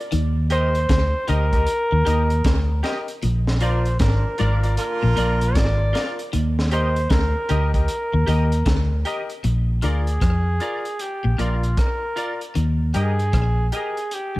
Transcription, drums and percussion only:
0.12 closed hi-hat medium
0.50 closed hi-hat medium
0.75 closed hi-hat soft
0.89 kick loud
0.89 snare loud
0.89 closed hi-hat medium
1.28 closed hi-hat medium
1.53 kick medium
1.53 closed hi-hat medium
1.67 closed hi-hat medium
2.06 closed hi-hat medium
2.30 closed hi-hat medium
2.44 kick loud
2.44 snare loud
2.44 closed hi-hat loud
2.84 snare medium
2.84 closed hi-hat medium
3.08 closed hi-hat medium
3.22 closed hi-hat medium
3.47 snare medium
3.60 closed hi-hat medium
3.85 closed hi-hat soft
3.99 kick loud
3.99 snare loud
3.99 closed hi-hat loud
4.38 closed hi-hat medium
4.63 closed hi-hat medium
4.77 closed hi-hat medium
5.17 closed hi-hat medium
5.41 closed hi-hat medium
5.55 kick loud
5.55 snare loud
5.55 closed hi-hat loud
5.95 snare medium
5.95 closed hi-hat medium
6.19 closed hi-hat medium
6.33 closed hi-hat medium
6.59 snare medium
6.71 closed hi-hat medium
6.96 closed hi-hat medium
7.10 kick loud
7.10 snare loud
7.10 closed hi-hat medium
7.49 closed hi-hat medium
7.74 kick medium
7.74 closed hi-hat medium
7.88 closed hi-hat medium
8.28 closed hi-hat medium
8.52 closed hi-hat medium
8.66 kick loud
8.66 snare loud
8.66 closed hi-hat medium
9.05 closed hi-hat medium
9.30 closed hi-hat soft
9.44 closed hi-hat medium
9.82 closed hi-hat medium
10.07 closed hi-hat soft
10.21 kick loud
10.21 cross-stick loud
10.21 closed hi-hat medium
10.60 closed hi-hat medium
10.85 closed hi-hat soft
10.99 closed hi-hat medium
11.39 closed hi-hat medium
11.63 closed hi-hat medium
11.77 kick loud
11.77 cross-stick loud
11.77 closed hi-hat medium
12.17 closed hi-hat medium
12.41 closed hi-hat soft
12.55 closed hi-hat medium
12.94 closed hi-hat medium
13.19 closed hi-hat soft
13.33 kick loud
13.33 cross-stick loud
13.33 closed hi-hat medium
13.72 closed hi-hat medium
13.97 closed hi-hat medium
14.11 closed hi-hat medium

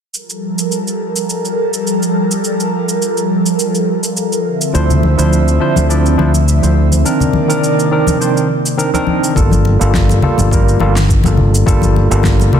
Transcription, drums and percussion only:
0.14 cabasa soft
0.30 cabasa soft
0.59 cabasa medium
0.72 cabasa soft
0.87 cabasa soft
1.16 cabasa medium
1.30 cabasa soft
1.45 cabasa soft
1.74 cabasa medium
1.87 cabasa soft
2.03 cabasa soft
2.31 cabasa medium
2.44 cabasa soft
2.60 cabasa soft
2.89 cabasa medium
3.02 cabasa soft
3.17 cabasa soft
3.46 cabasa medium
3.59 cabasa medium
3.75 cabasa soft
4.03 cabasa medium
4.17 cabasa medium
4.33 cabasa soft
4.61 cabasa medium
4.75 cabasa medium
4.90 low conga medium
4.90 cabasa soft
5.03 high conga medium
5.19 cabasa medium
5.33 cabasa soft
5.48 cabasa soft
5.76 high conga medium
5.76 cabasa medium
5.90 cabasa soft
6.06 cabasa soft
6.19 high conga medium
6.35 cabasa medium
6.48 cabasa medium
6.63 cabasa soft
6.92 high conga medium
6.92 cabasa medium
7.06 cabasa medium
7.20 low conga medium
7.20 cabasa soft
7.33 high conga medium
7.50 cabasa medium
7.64 cabasa soft
7.80 cabasa soft
8.07 high conga medium
8.07 cabasa medium
8.22 cabasa soft
8.37 cabasa soft
8.66 cabasa medium
8.79 cabasa soft
8.94 high conga medium
8.94 cabasa soft
9.07 high conga medium
9.24 cabasa medium
9.36 kick loud
9.36 cabasa medium
9.51 high conga medium
9.51 cabasa soft
9.65 muted conga medium
9.81 cabasa medium
9.94 kick loud
9.94 snare medium
9.94 high conga medium
9.94 cabasa soft
10.09 muted conga soft
10.09 cabasa soft
10.22 low conga medium
10.38 high conga medium
10.38 cabasa medium
10.51 kick loud
10.51 cabasa soft
10.68 cabasa soft
10.80 muted conga medium
10.80 high conga medium
10.96 snare medium
10.96 cabasa medium
11.09 kick medium
11.09 cabasa medium
11.24 muted conga soft
11.24 high conga medium
11.24 cabasa soft
11.37 low conga medium
11.55 cabasa medium
11.67 kick loud
11.67 cabasa medium
11.82 high conga medium
11.82 cabasa soft
11.96 muted conga medium
12.12 cabasa medium
12.23 kick medium
12.23 snare medium
12.23 high conga medium
12.23 cabasa soft
12.40 muted conga soft
12.40 cabasa soft
12.53 low conga medium

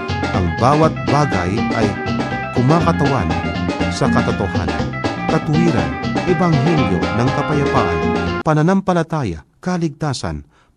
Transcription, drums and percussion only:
0.09 shekere loud
0.23 snare medium
0.23 low conga medium
0.23 low agogo medium
0.23 shekere soft
0.34 kick medium
0.34 shekere medium
0.58 low conga medium
0.58 shekere medium
0.72 snare medium
0.72 high conga medium
0.72 low agogo medium
0.72 shekere soft
0.82 kick medium
0.82 shekere medium
1.07 snare medium
1.07 high conga medium
1.07 low agogo medium
1.07 shekere medium
1.21 shekere soft
1.32 kick medium
1.32 snare medium
1.32 low agogo medium
1.32 shekere medium
1.46 high conga medium
1.56 low conga medium
1.56 shekere medium
1.70 snare medium
1.70 shekere soft
1.81 kick medium
1.81 snare medium
1.81 low agogo medium
1.81 shekere medium
1.96 high conga medium
2.07 shekere medium
2.19 snare medium
2.19 low conga medium
2.19 low agogo medium
2.19 shekere soft
2.31 kick medium
2.31 shekere medium
2.56 low conga medium
2.56 shekere medium
2.69 snare medium
2.69 high conga medium
2.69 low agogo medium
2.69 shekere soft
2.80 kick medium
2.80 shekere medium
2.94 high conga medium
3.05 snare medium
3.05 high conga medium
3.05 low agogo medium
3.05 shekere medium
3.19 shekere soft
3.30 kick medium
3.30 snare medium
3.30 low agogo medium
3.30 shekere medium
3.44 snare soft
3.44 high conga medium
3.55 low conga medium
3.55 shekere medium
3.68 snare medium
3.68 shekere soft
3.80 kick medium
3.80 snare medium
3.80 low agogo medium
3.80 shekere medium
3.94 high conga medium
4.17 snare medium
4.17 low conga medium
4.17 low agogo medium
4.17 shekere soft
4.29 kick medium
4.29 shekere medium
4.54 low conga medium
4.54 shekere medium
4.67 snare medium
4.67 high conga medium
4.67 low agogo medium
4.67 shekere soft
4.79 kick medium
4.79 shekere medium
5.04 snare medium
5.04 high conga soft
5.04 low agogo medium
5.04 shekere medium
5.18 shekere soft
5.28 kick medium
5.28 snare medium
5.28 low agogo medium
5.28 shekere medium
5.42 high conga medium
5.53 low conga medium
5.53 shekere medium
5.66 snare medium
5.66 shekere soft
5.78 kick medium
5.78 snare medium
5.78 low agogo medium
5.78 shekere medium
5.91 high conga medium
6.03 shekere loud
6.15 snare medium
6.15 low conga medium
6.15 low agogo medium
6.15 shekere soft
6.27 kick medium
6.27 shekere medium
6.41 snare soft
6.52 low conga medium
6.52 shekere medium
6.66 snare medium
6.66 high conga medium
6.66 low agogo medium
6.77 kick medium
6.77 shekere loud
6.91 high conga medium
7.02 snare medium
7.02 low agogo medium
7.02 shekere medium
7.27 kick medium
7.27 snare medium
7.27 low agogo medium
7.27 shekere medium
7.52 low conga medium
7.52 shekere medium
7.65 snare medium
7.65 shekere soft
7.76 kick medium
7.76 snare medium
7.76 low agogo medium
7.76 shekere medium
7.90 snare soft
8.02 shekere medium
8.14 snare medium
8.14 high conga medium
8.14 low agogo medium
8.26 kick medium
8.26 shekere medium

